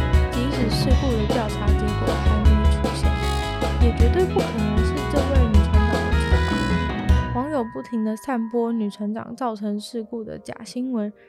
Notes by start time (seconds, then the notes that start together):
Already playing: B1 F#3 C#4 D#4 E4 G#4 B4 B6
0.13 D#3 F#3 C#4 D#4 F#4, kick, closed hi-hat
0.33 B1 C#4 E4, closed hi-hat
0.52 B1 B2 D#3 F#3 C#4 D#4 G#4, snare
0.62 high tom
0.71 B1 F#3 C#4 D#4 F#4, mid tom
0.81 floor tom
0.90 C#2 C#3 G#3 C#4 E4 F#4, kick, crash
1.09 C#2 G#3 C#4 E4, closed hi-hat
1.19 E4 G#4
1.28 C#2 C#3 G#3 C#4 E4 A#4, snare, closed hi-hat
1.48 B1 G#3 C#4 E4 F#4 G#4, closed hi-hat
1.66 C#2 C#3 G#3 C#4 E4 F#4, kick, closed hi-hat
1.87 G#1 E4 G#4, closed hi-hat
2.05 C#2 C#3 G#3 C#4 E4, snare, closed hi-hat
2.25 B1 G#3 C#4 E4 A#4 C#5, kick, closed hi-hat
2.44 C#2 C#3 G#3 C#4 E4 G#4 B4, kick, closed hi-hat
2.64 C#2 G#3 C#4 E4 G#4 B4, kick, closed hi-hat
2.83 C#2 C#3 G#3 C#4 E4, snare, closed hi-hat
3.02 B1 G#3 C#4 E4 G#4, kick, closed hi-hat
3.22 C#2 C#3 G#3 C#4 E4 F#4, closed hi-hat
3.42 G#1 C#4 E4, closed hi-hat
3.61 C#2 C#3 G#3 C#4 E4 G#4, snare, closed hi-hat
3.81 D#2 G#3 C#4 D#4 E4 F#4, kick, closed hi-hat
4.00 E2 E3 G#3 B3 E4 F#4, kick, closed hi-hat
4.19 E2 G#3 B3 E4, closed hi-hat
4.29 E4 G#4
4.38 E2 E3 G#3 B3 E4 A#4, snare, closed hi-hat
4.58 D#2 G#3 B3 E4 F#4 G#4 F#6, closed hi-hat
4.76 E2 E3 G#3 B3 E4 F#4, kick, closed hi-hat
4.97 B1 E4 G#4, closed hi-hat
5.16 E2 E3 G#3 B3 E4, snare, closed hi-hat
5.33 D#2 G#3 B3 E4 A#4 C#5, kick, closed hi-hat
5.54 E2 E3 G#3 B3 E4 G#4 B4 E6, kick, closed hi-hat
5.72 E2 G#3 B3 E4 G#4 B4 G#6, kick, closed hi-hat
5.76 G#4
5.92 E2 E3 G#3 B3 E4, snare, closed hi-hat
6.11 D#2 G#3 B3 E4 G#4 A#4 A#6, kick, closed hi-hat
6.30 E2 E3 G#3 B3 E4 F#4 B4 B6, kick, snare
6.51 B1 C#4 E4, high tom
6.61 high tom
6.69 E2 E3 G#3 B3 E4 G#4, mid tom
6.89 A#1 G#3 B3 D#4 E4 F#4, floor tom
6.99 floor tom
7.09 B1 B2 D#3 F#3 B3 D#4 A#4 B4 B5, kick, crash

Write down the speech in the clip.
即使事故的调查结果还没出现，也绝对不可能是这位女船长的错吧？网友不停地散播女船长造成事故的假新闻，